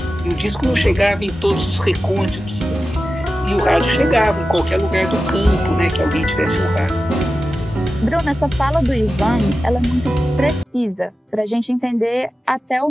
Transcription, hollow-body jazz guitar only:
0, 0, Header, 1, 2, 480
1, 0, Start_track
1, 0, Key_signature, 4, "minor"
1, 0, Tempo, 328587
1, 451, Time_signature, 4, 2, 24, 8
1, 8148, Key_signature, 3, "minor"
1, 15528, End_track
2, 0, Start_track
2, 0, Title_t, "Hollow-body jazz guitar"
2, 0, Program_c, 0, 26
2, 936, Note_on_c, 0, 59, 52
2, 937, Note_on_c, 0, 52, 50
2, 948, Note_on_c, 0, 63, 56
2, 1213, Note_off_c, 0, 59, 0
2, 1214, Note_off_c, 0, 52, 0
2, 1219, Note_off_c, 0, 63, 0
2, 2191, Note_on_c, 0, 51, 56
2, 2198, Note_on_c, 0, 57, 55
2, 2201, Note_on_c, 0, 66, 57
2, 2211, Note_on_c, 0, 61, 51
2, 2353, Note_off_c, 0, 51, 0
2, 2356, Note_off_c, 0, 57, 0
2, 2358, Note_off_c, 0, 66, 0
2, 2363, Note_off_c, 0, 61, 0
2, 3156, Note_on_c, 0, 54, 54
2, 3167, Note_on_c, 0, 60, 60
2, 3180, Note_on_c, 0, 63, 63
2, 3317, Note_off_c, 0, 54, 0
2, 3322, Note_off_c, 0, 60, 0
2, 3329, Note_off_c, 0, 63, 0
2, 3801, Note_on_c, 0, 54, 55
2, 3812, Note_on_c, 0, 60, 68
2, 3820, Note_on_c, 0, 63, 67
2, 4090, Note_off_c, 0, 54, 0
2, 4095, Note_off_c, 0, 60, 0
2, 4099, Note_off_c, 0, 63, 0
2, 5735, Note_on_c, 0, 52, 63
2, 5744, Note_on_c, 0, 59, 68
2, 5757, Note_on_c, 0, 63, 66
2, 6019, Note_off_c, 0, 52, 0
2, 6023, Note_off_c, 0, 59, 0
2, 6030, Note_off_c, 0, 63, 0
2, 7472, Note_on_c, 0, 52, 53
2, 7485, Note_on_c, 0, 59, 66
2, 7496, Note_on_c, 0, 63, 61
2, 7639, Note_off_c, 0, 52, 0
2, 7646, Note_off_c, 0, 59, 0
2, 7651, Note_off_c, 0, 63, 0
2, 7982, Note_on_c, 0, 52, 53
2, 7985, Note_on_c, 0, 57, 54
2, 7994, Note_on_c, 0, 61, 65
2, 8134, Note_off_c, 0, 52, 0
2, 8135, Note_off_c, 0, 57, 0
2, 8140, Note_off_c, 0, 61, 0
2, 8947, Note_on_c, 0, 52, 58
2, 8950, Note_on_c, 0, 57, 63
2, 8962, Note_on_c, 0, 61, 58
2, 9096, Note_off_c, 0, 52, 0
2, 9098, Note_off_c, 0, 57, 0
2, 9104, Note_off_c, 0, 61, 0
2, 9417, Note_on_c, 0, 52, 62
2, 9424, Note_on_c, 0, 57, 61
2, 9432, Note_on_c, 0, 61, 64
2, 9571, Note_off_c, 0, 52, 0
2, 9575, Note_off_c, 0, 57, 0
2, 9578, Note_off_c, 0, 61, 0
2, 10380, Note_on_c, 0, 52, 63
2, 10384, Note_on_c, 0, 55, 65
2, 10390, Note_on_c, 0, 62, 62
2, 10394, Note_on_c, 0, 66, 74
2, 10532, Note_off_c, 0, 52, 0
2, 10534, Note_off_c, 0, 55, 0
2, 10537, Note_off_c, 0, 62, 0
2, 10539, Note_off_c, 0, 66, 0
2, 11323, Note_on_c, 0, 55, 59
2, 11329, Note_on_c, 0, 61, 63
2, 11348, Note_on_c, 0, 66, 66
2, 11482, Note_off_c, 0, 55, 0
2, 11485, Note_off_c, 0, 61, 0
2, 11495, Note_off_c, 0, 66, 0
2, 13430, Note_on_c, 0, 50, 61
2, 13441, Note_on_c, 0, 54, 65
2, 13444, Note_on_c, 0, 64, 66
2, 13446, Note_on_c, 0, 61, 71
2, 13702, Note_off_c, 0, 50, 0
2, 13707, Note_off_c, 0, 54, 0
2, 13709, Note_off_c, 0, 64, 0
2, 13710, Note_off_c, 0, 61, 0
2, 14686, Note_on_c, 0, 50, 57
2, 14701, Note_on_c, 0, 60, 50
2, 14705, Note_on_c, 0, 66, 54
2, 14708, Note_on_c, 0, 71, 70
2, 15132, Note_off_c, 0, 50, 0
2, 15140, Note_off_c, 0, 60, 0
2, 15142, Note_off_c, 0, 66, 0
2, 15143, Note_off_c, 0, 71, 0
2, 15162, Note_on_c, 0, 50, 51
2, 15164, Note_on_c, 0, 60, 62
2, 15174, Note_on_c, 0, 71, 63
2, 15182, Note_on_c, 0, 66, 55
2, 15315, Note_off_c, 0, 50, 0
2, 15316, Note_off_c, 0, 60, 0
2, 15321, Note_off_c, 0, 71, 0
2, 15325, Note_off_c, 0, 66, 0
2, 15528, End_track
0, 0, End_of_file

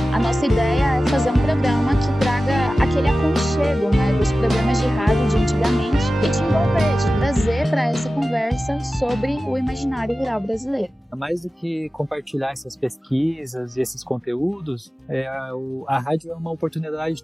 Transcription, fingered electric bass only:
0, 0, Header, 1, 2, 480
1, 0, Start_track
1, 0, Key_signature, -2, "minor"
1, 0, Tempo, 573614
1, 420, Time_signature, 4, 2, 24, 8
1, 11534, End_track
2, 0, Start_track
2, 0, Title_t, "Fingered electric bass"
2, 0, Program_c, 0, 33
2, 0, Note_on_c, 0, 36, 87
2, 315, Note_off_c, 0, 36, 0
2, 416, Note_on_c, 0, 38, 101
2, 1030, Note_off_c, 0, 38, 0
2, 1132, Note_on_c, 0, 31, 107
2, 1542, Note_off_c, 0, 31, 0
2, 1613, Note_on_c, 0, 31, 94
2, 2225, Note_off_c, 0, 31, 0
2, 2321, Note_on_c, 0, 39, 101
2, 3142, Note_off_c, 0, 39, 0
2, 3279, Note_on_c, 0, 36, 101
2, 3487, Note_off_c, 0, 36, 0
2, 3524, Note_on_c, 0, 36, 91
2, 4137, Note_off_c, 0, 36, 0
2, 4244, Note_on_c, 0, 38, 113
2, 4857, Note_off_c, 0, 38, 0
2, 4958, Note_on_c, 0, 31, 108
2, 5369, Note_off_c, 0, 31, 0
2, 5433, Note_on_c, 0, 31, 90
2, 6051, Note_off_c, 0, 31, 0
2, 6156, Note_on_c, 0, 39, 86
2, 6363, Note_off_c, 0, 39, 0
2, 6389, Note_on_c, 0, 51, 87
2, 7010, Note_off_c, 0, 51, 0
2, 7124, Note_on_c, 0, 36, 101
2, 7534, Note_off_c, 0, 36, 0
2, 7617, Note_on_c, 0, 36, 89
2, 7817, Note_off_c, 0, 36, 0
2, 7857, Note_on_c, 0, 43, 75
2, 8057, Note_off_c, 0, 43, 0
2, 8087, Note_on_c, 0, 38, 83
2, 8292, Note_off_c, 0, 38, 0
2, 8332, Note_on_c, 0, 38, 82
2, 8741, Note_off_c, 0, 38, 0
2, 8813, Note_on_c, 0, 31, 93
2, 9428, Note_off_c, 0, 31, 0
2, 9535, Note_on_c, 0, 31, 81
2, 9739, Note_off_c, 0, 31, 0
2, 9781, Note_on_c, 0, 38, 69
2, 9984, Note_off_c, 0, 38, 0
2, 11534, End_track
0, 0, End_of_file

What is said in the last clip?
A nossa ideia é fazer um programa que traga aquele aconchego, né, dos programas de rádio de antigamente e te envolver, te trazer para essa conversa sobre o imaginário rural brasileiro. Mais do que compartilhar essas pesquisas e esses conteúdos, é, a rádio é uma oportunidade